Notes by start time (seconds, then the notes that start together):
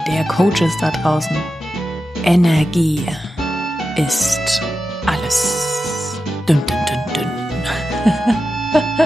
Already playing: G#5
0.10 A1 E3 G3 C#4 E4 A4 A5, brush sweep, snare
0.26 G5
0.37 A3 C#4 E4 G4 A4 A5
0.51 A1 E3 G3 C#4 E4 A4 B5, snare, hi-hat pedal
0.79 A5, snare
0.92 B1 E3 G3 C#4 E4 A4 G5, brush sweep, snare
1.21 E5
1.33 C#2 E3 G3 C#4 E4 A4 C#5, snare, hi-hat pedal
1.60 A4, snare
1.74 D2 D3 F#3 A3 D4 F#4 B4, brush sweep, snare
1.78 B4
2.15 D3 F#3 A3 D4 F#4 B4, snare, hi-hat pedal
2.42 A3 B3 D4 F#4 A4, snare
2.56 A1 D3 F#3 A3 D4 F#4 B4, brush sweep, snare
2.97 D3 F#3 A3 D4 F#4 B4, hi-hat pedal, mid tom
3.11 mid tom
3.24 mid tom
3.37 D2 D3 F#3 A3 C#4 D4 F#4 A4 A5, brush sweep, kick, snare, crash
3.79 D3 F#3 A3 C#4 F#4 F#5, snare, hi-hat pedal
4.06 A3 C#4 D4 F#4 B4, snare
4.19 A1 D3 F#3 A3 C#4 F#4 E5, brush sweep, snare
4.61 D3 F#3 A3 C#4 F#4 D5, snare, hi-hat pedal
4.89 snare
5.02 D2 D3 G3 A3 D4 G4 B4, brush sweep, snare
5.42 D3 G3 A3 D4 G4 B4, snare, hi-hat pedal
5.84 G2 D3 G3 A3 D4 G4 B4, brush sweep, snare
6.13 snare
6.25 D3 G3 A3 D4 G4 B4, snare, hi-hat pedal
6.53 G#3 B3 D4 E4 G#4, snare
6.66 E2 E3 G#3 B3 D4 G#4 G#5, brush sweep, snare
7.07 E3 G#3 B3 D4 E4 G#4 F#5, snare, hi-hat pedal
7.36 snare
7.49 B1 E3 B3 D4 G#4 E5, brush sweep, snare
7.89 E3 G#3 B3 D4 E4 G#4 G#5, snare, hi-hat pedal
8.31 A1 E3 G3 C#4 E4 A4 A5, brush sweep, snare
8.72 A1 E3 G3 C#4 E4 A4, snare, hi-hat pedal
9.00 G3 A3 C#4 E4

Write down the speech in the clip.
Der Coach ist da draußen. Energie ist alles. Dün, dün, dün, dün.